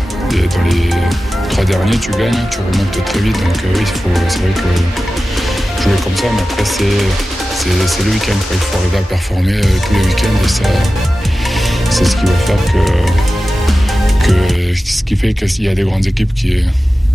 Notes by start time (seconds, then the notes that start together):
Already playing: G#1 C3 G#3 A#3 G4 G#4 C5 G5 A#5, riser
0.09 G#3 A#3 C4 D#4 G4, closed hi-hat
0.21 G#3 G#4 C5 G5 C6
0.30 kick, snare, closed hi-hat
0.40 G#3 A#3 C4 D#4 G4
0.51 G#3 G#4 C5 G5 A#5, closed hi-hat
0.70 G#3 A#3 C4 D#4 G4, kick, snare, closed hi-hat
0.91 G#3 G#4 C5 G5 A#5, closed hi-hat
1.01 G#3 A#3 C4 D#4 G4 G5
1.11 kick, snare, closed hi-hat
1.23 G#3 G#4 C5 G5 A#5
1.32 F5, closed hi-hat
1.42 F3 A3 C4 E4 G4
1.52 F1 F3 G3 A3 F4 C5 G5 A5, kick, snare, closed hi-hat
1.71 F3 A3 C4 E4 G4, closed hi-hat
1.83 F4 C5 E5 G5 C6
1.93 kick, snare, closed hi-hat
2.02 F3 A3 C4 E4 G4
2.13 F4 C5 E5 G5 A5, closed hi-hat
2.32 F3 A3 C4 E4 G4 F5, kick, snare, closed hi-hat
2.53 closed hi-hat
2.63 F3 A3 C4 E4 G4
2.74 F4 C5 E5 G5 A5, kick, snare, closed hi-hat
2.83 F3 A3 C4 E4 F4 G4 C5 E5 G5 C6
2.94 closed hi-hat
3.05 F4 C5 E5 G5 A5
3.14 A#1 D3 A#3 F4, kick, snare, closed hi-hat
3.33 F3 A#3 C4 D4 A4, snare, closed hi-hat, high woodblock
3.45 A#3 A#4 C5 D5 A#5, high woodblock
3.55 kick, snare, closed hi-hat
3.65 F3 A#3 C4 D4 A4
3.75 A#3 A#4 C5 D5 A5, snare, closed hi-hat
3.95 C5, kick, snare, closed hi-hat
4.14 F3 A#3 C4 D4 A4 G5, snare, closed hi-hat
4.26 A#3 A#4 C5 D5 G5 A#5
4.36 kick, snare, closed hi-hat
4.46 F3 A#3 C4 D4 A4
4.56 A#3 A#4 C5 D5 F5 A5, snare, closed hi-hat
4.76 kick, snare, closed hi-hat
4.96 F3 A#3 C4 D4 A4, snare, closed hi-hat, high woodblock
5.08 A#3 A#4 C5 D5 A#5, high woodblock
5.17 kick, snare, closed hi-hat
5.27 F3 A#3 C4 D4 A4
5.37 A#3 A#4 C5 D5 A5, snare, closed hi-hat
5.48 C5
5.57 A#3 D5, kick, snare, closed hi-hat
5.69 F5
5.77 F3 A#3 C4 D4 A4, snare, closed hi-hat
5.89 A#3 A#4 C5 D5 A#5
5.98 kick, snare, closed hi-hat
6.08 F3 A#3 C4 D4 A4
6.18 A#3 A#4 C5 D5 A5 A#5, snare, closed hi-hat
6.38 G#1 C3 G#3 A#3 G4 A#4 C5 D5 G#5, kick, snare, closed hi-hat
6.50 snare
6.58 F3 A#3 C4 D4 G#4, snare, closed hi-hat, high woodblock
6.70 A#3 A#4 C5 D5 A#5, snare, high woodblock
6.79 A#3 A#4, kick, snare, closed hi-hat
6.90 snare
6.98 F3 A#3 C4 D4 G#4, snare, closed hi-hat
7.10 A#3 A#4 C5 D5 A#5, snare
7.20 A#3 A#4 C5 D5 G#5, kick, snare, closed hi-hat
7.31 snare
7.39 F3 A#3 C4 D4 G#4 G5, snare, closed hi-hat
7.51 A#3 A#4 C5 D5 G5 A#5, snare
7.60 A#3 D5, kick, snare, closed hi-hat
7.71 snare
7.80 F3 A#3 C4 D4 G#4 F5, snare, closed hi-hat
7.91 A#3 A#4 C5 D5 A#5, snare
8.00 F1 F3 A3 C4 D4 E4 A4 C5 D5 A5, kick, snare, closed hi-hat
8.12 snare
8.20 F3 A3 C4 D4 A4 C5 D5 A5, snare, closed hi-hat, high woodblock
8.32 snare, high woodblock
8.40 F3 A3 C4 D4 A4 C5, kick, snare, closed hi-hat
8.52 snare
8.60 F3 A3 C4 D4 A4 C5 D5 A5, snare, closed hi-hat
8.72 snare
9.63 A#1 A#3 A#4 C5 D5 A5, kick, closed hi-hat, crash, sub drop
9.83 closed hi-hat, high woodblock
9.94 A#3 A#4 C5 D5 A#5, high woodblock
10.03 closed hi-hat
10.24 A#3 A#4 C5 D5 A5, closed hi-hat
10.44 snare, closed hi-hat
10.64 A#3 A#4 C5 D5 G5 A5, closed hi-hat
10.75 G5
10.84 closed hi-hat
10.95 A#3 A#4 C5 D5 A5
11.05 F5, kick, closed hi-hat
11.25 A#3 A#4 C5 A5, kick, closed hi-hat
11.45 closed hi-hat, high woodblock
11.56 A#3 A#4 C5 D5 A#5, high woodblock
11.66 closed hi-hat
11.86 A#3 A#4 C5 D5 A5, closed hi-hat
11.97 C5
12.06 snare, closed hi-hat
12.17 F5
12.26 A#3 A#4 C5 D5 A5, closed hi-hat
12.47 closed hi-hat
12.58 A#3 A#4 C5 D5 A5
12.67 A#5, kick, closed hi-hat
12.87 G#1 G#3 G#4 C5 G5 A#5, kick, closed hi-hat
13.07 closed hi-hat, high woodblock
13.18 G#3 G#4 C5 G5 C6, high woodblock
13.28 closed hi-hat
13.48 G#3 G#4 C5 G5 A#5, closed hi-hat
13.68 snare, closed hi-hat
13.88 G#3 G#4 C5 G5 A#5, closed hi-hat
14.00 G5
14.09 closed hi-hat
14.20 G#3 G#4 C5 G5 A#5
14.29 F5, kick, closed hi-hat
14.49 F1 F4 C5 E5 G5 A5, kick, closed hi-hat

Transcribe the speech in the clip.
dans les trois derniers, tu gagnes, tu remontes très vite. Donc, oui, c'est vrai que jouer comme ça, mais après, c'est c'est le week-end. Il faut arriver à performer tous les week-ends et ça, c'est ce qui va faire que, que ce qui fait qu'il y a des grandes équipes qui